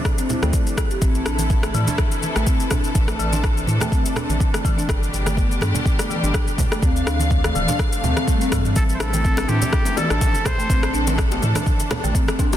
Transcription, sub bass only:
0.42 D2
1.01 A1
1.26 A1
1.74 A2
2.36 A1
2.95 A1
3.19 A1
3.67 A2
4.29 A1
4.89 G1
5.13 G1
5.62 G2
6.23 G1
6.82 D2
7.06 D2
7.55 D1
8.03 D2
8.52 G2
8.65 G2
8.76 A1
9.00 A1
9.49 A2
10.10 A1
10.70 A1
10.94 A1
11.42 A2
12.04 A1

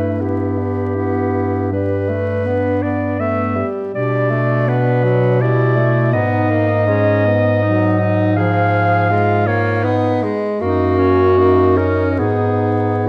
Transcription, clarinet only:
Already playing: B4
0.21 G4
1.73 B4
2.83 D5
3.20 E5
3.95 D5
4.69 B4
5.41 D5
6.13 D#5
8.37 F5
9.47 C#5
9.84 B4
10.61 F#4
11.77 A#4
12.11 A#4
12.19 G#4

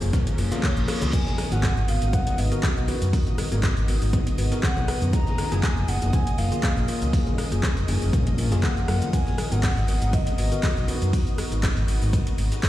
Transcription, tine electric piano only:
Already playing: A#3 F4 G#4
0.38 A#3 F4 A#4
0.52 A#3 F4 G#4
0.88 A#3 F4 A#4
1.13 B3 F#4 A#4
1.52 B3 F#4 A#4
1.88 B3 F#4 A#4
2.38 B3 F#4 B4
2.52 B3 F#4 A#4
2.88 B3 F#4 B4
3.13 B3 F#4 A#4
3.52 B3 F#4 A#4
3.88 B3 F#4 A#4
4.38 B3 F#4 B4
4.52 B3 F#4 A#4
4.88 B3 F#4 B4
5.13 A#3 F4 G#4
5.52 A#3 F4 G#4
5.88 A#3 F4 G#4
6.38 A#3 F4 A#4
6.52 A#3 F4 G#4
6.88 A#3 F4 A#4
7.13 A#3 F4 G#4
7.52 A#3 F4 G#4
7.88 A#3 F4 G#4
8.38 A#3 F4 A#4
8.52 A#3 F4 G#4
8.88 A#3 F4 A#4
9.13 B3 F#4 A#4
9.52 B3 F#4 A#4
9.88 B3 F#4 A#4
10.38 B3 F#4 B4
10.52 B3 F#4 A#4
10.88 B3 F#4 B4

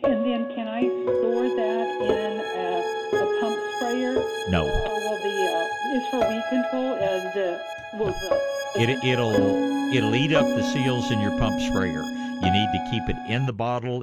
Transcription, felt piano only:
0.04 C#5
1.07 B4
2.00 B4
2.09 A4
3.13 G#4
4.16 A4
6.21 E5
8.31 C#5
9.33 B4
10.35 C#5
12.43 F#5

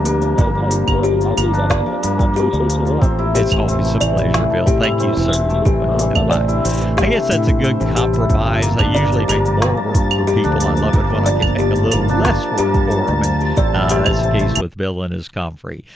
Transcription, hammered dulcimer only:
Already playing: F3 G3 C4 D4 F4
0.05 A#3
0.22 F3
0.38 A#3
0.55 G3
0.72 F3
1.04 F3
1.21 F4
1.37 A#3
1.53 D4
1.70 A#3
1.87 F3
2.03 A#3
2.19 G3
2.36 F3
2.69 F3
2.85 F4
3.02 C4
3.19 E4
3.34 C4
3.52 E3
3.68 C4
3.84 A3
4.01 E3
4.33 E3
4.50 A4
4.67 C4
4.84 E4
5.00 C4
5.16 E3
5.32 C4
5.49 A3
5.66 E3
5.99 E3
6.15 A4
6.31 C4
6.48 E4
6.65 C4
6.81 E3
6.98 C4
7.14 A3
7.31 E4
7.64 C4
7.80 C4
7.97 A4
8.13 E4
8.30 F3
8.46 F4
8.62 A#3
8.79 D4
8.95 A#3
9.12 F3
9.28 A#3
9.45 G3
9.61 F3
9.94 F3
10.11 F4
10.27 A#3
10.44 D4
10.60 A#3
10.77 F3
10.94 A#3
11.10 G3
11.27 F3
11.60 F3
11.76 F4
11.92 A#3
12.09 D4
12.26 A#3
12.43 F3
12.59 A#3
12.75 G3
12.92 F3
13.25 F3
13.41 F4
13.58 C4
13.74 E4
13.91 C4
14.07 E3
14.24 C4
14.40 A3
14.56 E3

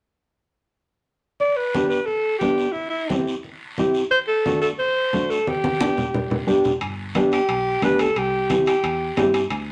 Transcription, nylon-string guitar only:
1.74 B3 D4 G4
2.42 B3 D4 G4
3.10 C4 E4 G4
3.79 C4 E4 G4
4.46 A3 D4 F#4
5.13 A3 D4 F#4
5.80 B3 D4 G4
6.47 B3 D4 G4 G5
7.15 B3 D4 G4
7.83 B3 D4 G4
8.50 C4 E4 G4
9.17 C4 E4 G4

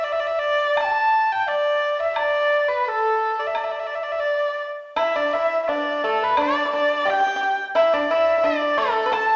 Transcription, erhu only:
0.03 D5
0.12 E5
0.19 D5
0.27 E5
0.39 D5
0.80 A5
1.32 G5
1.48 D5
1.99 E5
2.16 D5
2.68 B4
2.88 A4
3.39 D5
3.47 E5
3.56 D5
3.63 E5
3.71 D5
3.79 E5
3.86 D5
3.94 E5
4.03 D5
4.12 E5
4.20 D5
4.98 E5
5.16 D5
5.33 E5
5.63 E5
5.68 D5
6.04 A4
6.24 B4
6.41 D5
6.75 D5
7.09 G5
7.76 E5
7.93 D5
8.10 E5
8.45 D5
8.78 A4
9.13 A5

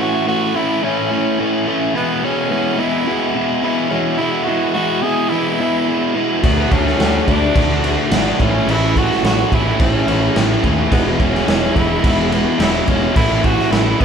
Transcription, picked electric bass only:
6.43 D2
6.71 D2
6.99 D2
7.28 D2
7.55 D2
8.11 G#1
8.40 A1
8.66 A1
9.23 A1
9.52 A1
9.80 A1
10.08 A1
10.36 A1
10.63 D#2
10.91 E1
11.20 E1
11.47 E1
11.76 E1
12.04 E1
12.60 E1
12.88 E1
13.16 A1
13.72 A1
14.01 A1

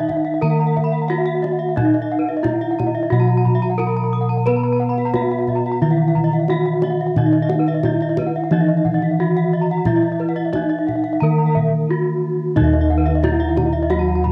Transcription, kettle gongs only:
Already playing: D#5
0.42 D#3
1.11 E4
1.78 D#4
2.45 E4
3.12 B2
3.79 E4
4.47 B4
5.13 E4
5.82 D#3
6.49 E4
7.17 D#4
7.84 E4
8.51 E3
9.19 E4
9.87 E4
10.54 E4
11.22 D#3
11.89 E4
12.56 D#4
12.61 D#2
13.23 E4

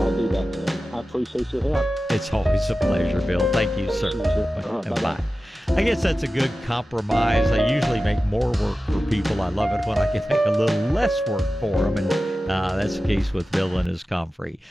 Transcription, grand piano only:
Already playing: F3 G3 C#4 A#4
1.75 C#5
2.45 D#5
2.81 G3 A#3 C4 D5
3.39 C5
3.88 A#4
4.20 D5
4.24 D#5
5.67 F3 C4 E4
7.10 F3 B3 D#4 F5
7.35 C#5
7.58 D#5
7.82 F5
8.88 D3 D#3 A#3
9.60 F5
9.96 D#5
10.31 D5
11.02 C#5
11.73 F3 G3 C#4 C5
12.05 A#4 C5
12.82 F3 G3 C#4

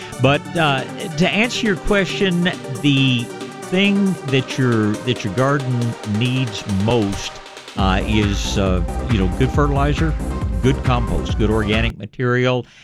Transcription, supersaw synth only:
0.01 A4
0.12 D5 F#5
0.23 A4
0.34 A4
0.45 F#5 A5
0.56 A4
0.67 A4
0.78 A#4 G5
0.89 G4
1.00 G4
1.11 D5 F#5
1.22 G4
1.33 G4
1.44 A#4 D5
1.55 G4
1.66 G4
1.76 G4
1.87 A#4 D5
1.98 G4
2.09 G4
2.20 A#4 D5
2.31 G4
2.42 A#4 D5
2.53 G4
2.64 A#4 D5
2.75 G4
2.86 G4
2.97 A#4 D5
3.08 G4
3.19 G4
3.30 A#4 G5
3.41 G4
3.52 G4
3.62 D5 F#5
3.73 G4
3.84 G4
3.95 A#4 G5
4.06 G4
4.17 G4
4.28 G4 D#5
4.39 D#4
4.50 D#4
4.61 A#4 D5
4.72 D#4
4.83 D#4
4.94 D#4 C5
5.05 D#4
5.16 D#4
5.27 D#4
5.38 G4 A#4
5.49 D#4
5.60 D#4
5.70 G4 A#4
5.81 D#4
5.92 G4 A#4
6.03 D#4
6.14 G4 A#4
6.25 D#4
6.36 D#4
6.47 G4 A#4
6.58 D#4
6.69 D#4
6.80 G4 A#4
6.91 D#4
7.02 D#4
7.13 G4 A#4
7.24 D#4
7.79 D#4 C5
7.90 C4
8.01 C4
8.11 G4 A#4
8.22 C4
8.33 C4
8.44 C4 A4
8.55 C4
8.66 C4
8.77 C4
8.88 D#4 G4
8.99 C4
9.10 C4
9.21 D#4 G4
9.32 C4
9.43 D#4 G4
9.54 C4
9.65 D#4 G4
9.76 C4
9.87 C4
9.98 D#4 G4
10.09 C4
10.20 C4
10.31 D#4 C5
10.52 C4
10.63 G4 A#4
10.74 C4
10.85 C4
10.96 D#4 C5
11.07 C4
11.18 C4
11.29 D5 F#5
11.40 A4
11.51 A4
11.62 F#4 D5
11.73 A4
11.84 A4

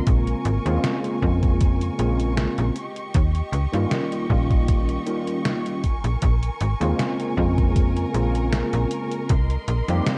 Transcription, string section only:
Already playing: A#4
0.07 G#5 C#6
2.77 G4 D#5
5.85 A#4 G#5
9.30 D#5 C6

